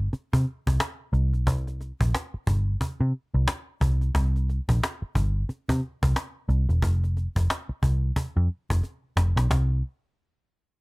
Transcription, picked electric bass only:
0.13 muted picked electric bass stroke
0.34 C3
0.67 C2
1.13 C2
1.33 B1
1.47 C2
2.01 A#1
2.34 muted picked electric bass stroke
2.47 G1
2.81 muted picked electric bass stroke
3.01 C3
3.34 C2
3.81 C2
4.15 C2
4.69 A#1
5.02 muted picked electric bass stroke
5.15 G1
5.49 muted picked electric bass stroke
5.69 C3
6.03 C2
6.49 C2
6.69 E1
6.82 F1
7.36 F1
7.69 muted picked electric bass stroke
7.83 C2
8.16 muted picked electric bass stroke
8.37 F2
8.70 F1
9.17 F1
9.36 B1
9.50 C2

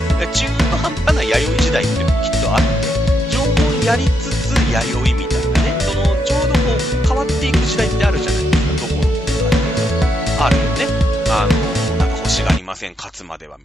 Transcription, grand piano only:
0.10 A3 C#4 E4 E5
0.60 A3 C#4 E4 B4
0.72 A3 C#4 E4 A4
9.27 A3 C#4 E4 C#5
9.64 A3 C#4 E4 C#5
10.02 A3 C#4 E4 F#5
10.39 A3 C#4 E4 C#5
10.76 A3 C#4 E4 C#5
11.26 A3 C#4 E4 C#5
11.63 A3 C#4 E4 C#5
12.00 A3 C#4 E4 F#5
12.37 A3 C#4 E4 C#5

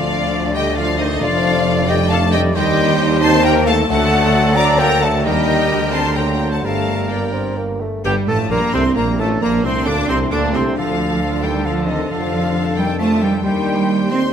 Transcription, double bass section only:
Already playing: D2
1.21 F1
2.55 D#2
3.89 D2
5.25 D#2
5.70 D2
6.64 G1
8.05 G1
8.28 A1
8.50 A#1
8.73 C2
8.96 A#1
9.18 A1
9.41 A#1
9.64 C2
9.87 D2
10.09 C2
10.31 D2
10.54 C2
10.77 D2
12.10 F2
13.44 D#2

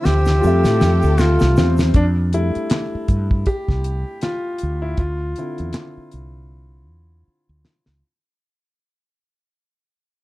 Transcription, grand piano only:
Already playing: D3 F3 A3 C4 E5
0.41 G3 A3 F4
0.45 C4 E5
1.58 C4
1.96 D4
2.34 G3 A3 E4
3.47 G4
4.23 F4
4.82 E4
4.99 F4
5.38 D3 C4 E4

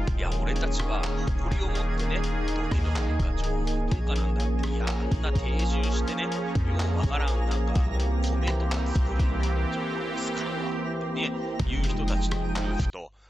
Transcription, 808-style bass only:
0.08 D#1
1.27 D#1
1.51 D#1
2.71 D#2
2.96 A#1
3.08 D#2
3.19 C#1
3.92 A#1
5.11 A#1
5.35 A#1
6.55 F2
7.03 A#1
7.76 C2
8.95 C2
9.19 C2
11.60 F1
12.79 F1

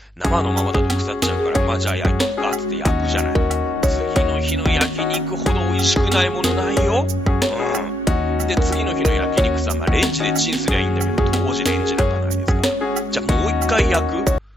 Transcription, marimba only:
0.74 G#4
1.22 A#4
1.39 G#4
1.55 C#5
2.20 C#5
3.35 A#4
3.83 C#5
4.00 A#4
4.16 C#5
5.96 G#4
6.44 A#4
6.61 G#4
6.77 C#5
7.42 C#5
8.57 A#4
9.05 A#4
9.22 D#5
9.37 C#5
11.18 G#4
11.66 A#4
11.83 G#4
11.98 C#5
12.64 C#5
13.79 A#4
14.27 C#5

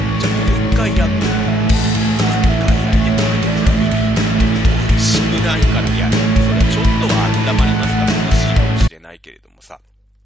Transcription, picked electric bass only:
0.00 A1
0.23 A1
0.72 A1
0.97 F#2
1.22 A1
1.47 A1
1.70 A1
1.95 A1
2.19 A1
2.44 A1
2.68 A1
2.93 A1
3.18 A1
3.43 A1
3.67 A1
3.92 A1
4.16 A1
4.40 A1
4.65 A1
4.90 A1
5.15 A1
5.39 A1
5.62 A1
5.87 A1
6.12 A1
6.37 A1
6.61 A1
6.85 A1
7.11 A1
7.35 A1
7.58 A1
7.84 A1
8.09 A1
8.32 A1
8.57 A1
8.81 A1

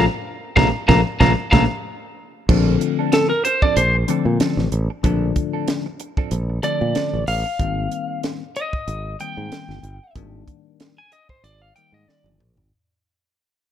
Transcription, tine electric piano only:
0.56 F3 A3 A#3
0.89 F3 A3 A#3
1.21 F3 A3 A#3
1.54 F3 A3 A#3
2.49 D3 F3 A3 C4
4.08 D3 F3 A3 C4
5.03 D3 F3 A3 D4
6.63 D3 F3 A3 D4
7.60 D#3 G3 A#3 C4
9.20 D#3 G3 A#3 C4
10.16 D#3 G3 A#3 D4
11.77 D#3 G3 A#3 D#4

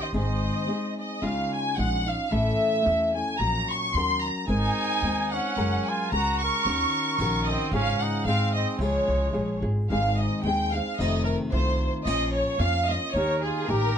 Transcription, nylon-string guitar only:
Already playing: D#3 A#3 C#4 G4
0.13 G#2 D#3 G#3 C4 D#4 G#4
0.67 G#3 C4 D#4 G#4
1.22 C#3 G#3 C#4 D#4 F4
1.77 G#3 C#4 D#4 F4
2.06 C#4 D#4 F4
2.31 A2 E3 A3 C#4 E4 A4
2.84 A3 C#4 E4 A4
3.14 A3 C#4 E4 A4
3.40 A#2 F#3 C#4 F#4 A#4
3.96 F#3 C#4 F#4 A#4
4.48 G#3 C4 D#4 A#4
5.03 G#3 C4 D#4 A#4
5.57 F#3 G#3 C#4 F#4 A#4
6.11 G#3 C#4 F#4 A#4
6.65 D#3 C#4 F#4 A#4
7.19 D#3 C#4 F#4 A#4
7.73 G#2 C#3 G#3 C#4 F4 G#4
8.26 G#3 C4 D#4 G#4
8.80 C#3 F3 G#3 F4 G#4
9.32 F3 G#3 F4 G#4
9.63 G#3 F4 G#4
9.90 G#2 D#3 G#3 C4 D#4 G#4
10.45 G#3 C4 D#4 G#4
10.73 G#3 C4 D#4 G#4
10.99 F2 C3 D#3 A3 C4 F4
11.53 D#3 A3 C4 F4
12.06 A#2 F3 A#3 C#4 F4
12.59 F3 A#3 C#4 F4
12.89 A#3 C#4 F4
13.15 D#3 A#3 D#4 G4
13.68 D#3 A#3 D#4 G4

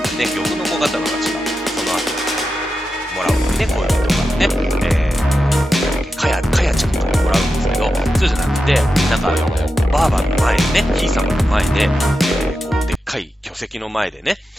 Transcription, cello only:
0.04 D#4
0.86 D#4
1.67 D#4
2.07 D#4
2.48 D#4
2.68 D#4
2.88 D#4
3.09 D#4

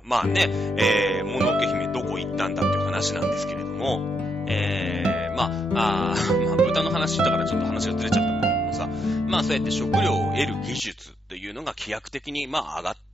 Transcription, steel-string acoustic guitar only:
0.22 G2 D3 B3 D4 G4
0.53 D3
0.83 B3
1.14 D4
1.43 D3
1.73 B3
2.03 D3
2.33 D4
2.65 G2
2.95 D3
3.26 B3
3.57 D4
3.88 D3
4.19 B3
4.48 G2
4.79 F2
5.08 E2
5.40 E3
5.71 G3
6.00 B3
6.29 E3
6.60 G3
6.90 E3
7.21 B3
7.50 F2 D3 A3 D4 F4
7.80 D3
8.12 A3
8.43 D4
8.73 D3
9.03 A3
9.32 D3
9.64 D4
9.92 G2
10.23 D3
10.54 B3

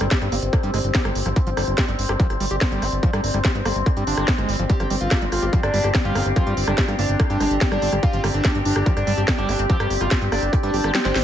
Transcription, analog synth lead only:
4.70 G4
5.01 F4
5.32 F4
5.63 D4
6.05 F4
6.36 F4
6.67 D4
6.99 D4
7.30 D4
7.72 D4
8.03 F4
8.34 D4
8.65 D4
8.97 D4
9.38 D4
9.70 G4
10.01 F4
10.32 D4
10.63 D4
11.05 C4

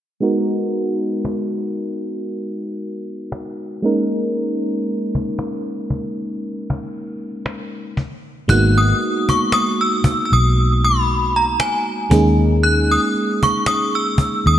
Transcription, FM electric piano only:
0.20 G#3 B3 D#4 F#4 A#4
3.82 G#3 A#3 C#4 D#4 A#4
8.48 G#3 A#3 B3 D#4 F#4
12.10 G#3 A#3 C#4 D#4 G#4

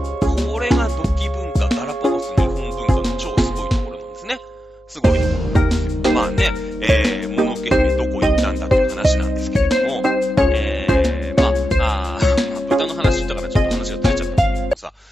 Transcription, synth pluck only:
5.05 C5
5.56 A#4
6.05 C5
6.38 A#4
6.90 C#5
7.71 C5
8.23 D#5
8.71 C5
9.05 D#5
9.56 C#5
9.72 C5
10.05 C5
10.38 C#5
10.89 C5
11.38 C#5
11.71 C5
12.22 C#5
13.04 C5
13.56 D#5
14.05 C#5
14.38 F5

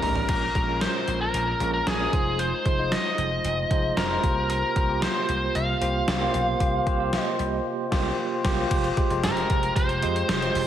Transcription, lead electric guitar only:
Already playing: A#4
0.29 A#4
0.81 C5
1.21 A#4
1.74 A#4
1.87 G#4
2.39 C5
2.92 D#5
3.97 A#4
4.50 A#4
5.03 C5
5.55 F5
7.20 D#5
9.24 A#4
9.77 C5
10.29 C5

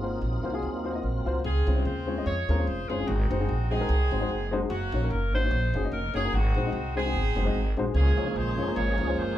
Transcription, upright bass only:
Already playing: G#1
0.22 A#1
0.44 C2
0.63 D#2
1.03 A#1
1.26 C2
1.44 C#2
1.67 C2
1.85 D#2
2.26 F2
2.49 D#2
2.67 F1
2.90 F#1
3.08 G#1
3.31 F#1
3.49 A#1
3.89 C2
4.11 G#1
4.29 F#1
4.70 F#1
4.92 A#1
5.10 F#1
5.33 G#1
5.51 A#1
5.74 F#1
5.92 F1
6.14 F#1
6.33 G#1
6.54 A#1
6.72 C2
7.13 G#1
7.36 F#1
7.54 G#1
7.77 A#1
7.94 C#2
8.17 C2
8.36 A#1
8.58 F#1
8.76 G#1
8.98 C#2
9.16 F#1

